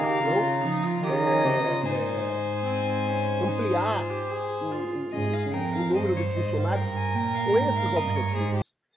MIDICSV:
0, 0, Header, 1, 5, 480
1, 0, Start_track
1, 0, Key_signature, -4, "major"
1, 0, Tempo, 810811
1, 1096, Time_signature, 4, 2, 24, 8
1, 5102, End_track
2, 0, Start_track
2, 0, Title_t, "Violin"
2, 0, Program_c, 0, 40
2, 0, Note_on_c, 0, 82, 77
2, 614, Note_off_c, 0, 82, 0
2, 622, Note_on_c, 0, 82, 79
2, 1099, Note_on_c, 0, 80, 74
2, 1108, Note_off_c, 0, 82, 0
2, 2790, Note_off_c, 0, 80, 0
2, 3033, Note_on_c, 0, 75, 68
2, 3159, Note_on_c, 0, 77, 61
2, 3168, Note_off_c, 0, 75, 0
2, 3275, Note_off_c, 0, 77, 0
2, 3279, Note_on_c, 0, 79, 62
2, 3393, Note_off_c, 0, 79, 0
2, 3402, Note_on_c, 0, 77, 56
2, 3514, Note_off_c, 0, 77, 0
2, 3524, Note_on_c, 0, 75, 57
2, 3570, Note_off_c, 0, 75, 0
2, 3649, Note_on_c, 0, 73, 54
2, 3693, Note_off_c, 0, 73, 0
2, 3769, Note_on_c, 0, 75, 60
2, 3877, Note_off_c, 0, 75, 0
2, 3884, Note_on_c, 0, 77, 59
2, 3994, Note_off_c, 0, 77, 0
2, 4002, Note_on_c, 0, 79, 65
2, 4047, Note_off_c, 0, 79, 0
2, 4124, Note_on_c, 0, 80, 60
2, 4236, Note_on_c, 0, 79, 56
2, 4244, Note_off_c, 0, 80, 0
2, 4350, Note_off_c, 0, 79, 0
2, 4354, Note_on_c, 0, 77, 61
2, 4400, Note_off_c, 0, 77, 0
2, 4473, Note_on_c, 0, 79, 62
2, 4519, Note_off_c, 0, 79, 0
2, 4600, Note_on_c, 0, 77, 64
2, 4717, Note_on_c, 0, 75, 60
2, 4725, Note_off_c, 0, 77, 0
2, 4829, Note_on_c, 0, 73, 60
2, 4837, Note_off_c, 0, 75, 0
2, 4951, Note_on_c, 0, 72, 69
2, 4960, Note_off_c, 0, 73, 0
2, 5102, Note_off_c, 0, 72, 0
2, 5102, End_track
3, 0, Start_track
3, 0, Title_t, "Violin"
3, 0, Program_c, 1, 40
3, 0, Note_on_c, 1, 77, 69
3, 615, Note_on_c, 1, 75, 74
3, 624, Note_off_c, 1, 77, 0
3, 1091, Note_off_c, 1, 75, 0
3, 1094, Note_on_c, 1, 72, 72
3, 2764, Note_off_c, 1, 72, 0
3, 3033, Note_on_c, 1, 68, 61
3, 3276, Note_on_c, 1, 70, 60
3, 3285, Note_off_c, 1, 68, 0
3, 3507, Note_off_c, 1, 70, 0
3, 3510, Note_on_c, 1, 72, 64
3, 3991, Note_on_c, 1, 70, 70
3, 4000, Note_off_c, 1, 72, 0
3, 4936, Note_off_c, 1, 70, 0
3, 4939, Note_on_c, 1, 68, 68
3, 5053, Note_off_c, 1, 68, 0
3, 5057, Note_on_c, 1, 67, 63
3, 5102, Note_off_c, 1, 67, 0
3, 5102, End_track
4, 0, Start_track
4, 0, Title_t, "Viola"
4, 0, Program_c, 2, 41
4, 19, Note_on_c, 2, 67, 69
4, 134, Note_off_c, 2, 67, 0
4, 138, Note_on_c, 2, 65, 75
4, 370, Note_off_c, 2, 65, 0
4, 374, Note_on_c, 2, 63, 75
4, 495, Note_on_c, 2, 65, 69
4, 504, Note_off_c, 2, 63, 0
4, 610, Note_off_c, 2, 65, 0
4, 614, Note_on_c, 2, 67, 68
4, 661, Note_off_c, 2, 67, 0
4, 736, Note_on_c, 2, 68, 68
4, 852, Note_off_c, 2, 68, 0
4, 856, Note_on_c, 2, 67, 68
4, 903, Note_off_c, 2, 67, 0
4, 973, Note_on_c, 2, 65, 64
4, 1091, Note_off_c, 2, 65, 0
4, 1094, Note_on_c, 2, 63, 66
4, 1566, Note_off_c, 2, 63, 0
4, 1571, Note_on_c, 2, 60, 59
4, 1817, Note_on_c, 2, 61, 55
4, 1826, Note_off_c, 2, 60, 0
4, 2058, Note_on_c, 2, 63, 61
4, 2067, Note_off_c, 2, 61, 0
4, 2306, Note_on_c, 2, 65, 55
4, 2315, Note_off_c, 2, 63, 0
4, 2426, Note_on_c, 2, 67, 56
4, 2435, Note_off_c, 2, 65, 0
4, 2549, Note_on_c, 2, 68, 62
4, 2558, Note_off_c, 2, 67, 0
4, 2790, Note_on_c, 2, 65, 59
4, 2799, Note_off_c, 2, 68, 0
4, 3031, Note_off_c, 2, 65, 0
4, 5102, End_track
5, 0, Start_track
5, 0, Title_t, "Cello"
5, 0, Program_c, 3, 42
5, 0, Note_on_c, 3, 51, 72
5, 132, Note_off_c, 3, 51, 0
5, 137, Note_on_c, 3, 49, 78
5, 377, Note_on_c, 3, 53, 77
5, 386, Note_off_c, 3, 49, 0
5, 609, Note_off_c, 3, 53, 0
5, 613, Note_on_c, 3, 51, 82
5, 852, Note_on_c, 3, 49, 74
5, 861, Note_off_c, 3, 51, 0
5, 1095, Note_on_c, 3, 44, 63
5, 1104, Note_off_c, 3, 49, 0
5, 2788, Note_off_c, 3, 44, 0
5, 3034, Note_on_c, 3, 44, 68
5, 3256, Note_off_c, 3, 44, 0
5, 3277, Note_on_c, 3, 41, 73
5, 3515, Note_on_c, 3, 43, 69
5, 3524, Note_off_c, 3, 41, 0
5, 3748, Note_off_c, 3, 43, 0
5, 3752, Note_on_c, 3, 44, 70
5, 3994, Note_on_c, 3, 43, 73
5, 4003, Note_off_c, 3, 44, 0
5, 4231, Note_on_c, 3, 46, 67
5, 4240, Note_off_c, 3, 43, 0
5, 4469, Note_on_c, 3, 44, 74
5, 4478, Note_off_c, 3, 46, 0
5, 4703, Note_off_c, 3, 44, 0
5, 4706, Note_on_c, 3, 43, 73
5, 4937, Note_off_c, 3, 43, 0
5, 4947, Note_on_c, 3, 44, 75
5, 5102, Note_off_c, 3, 44, 0
5, 5102, End_track
0, 0, End_of_file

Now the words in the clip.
ação, é, é, ampliar o, o, o, número de funcionários com esses objetivos.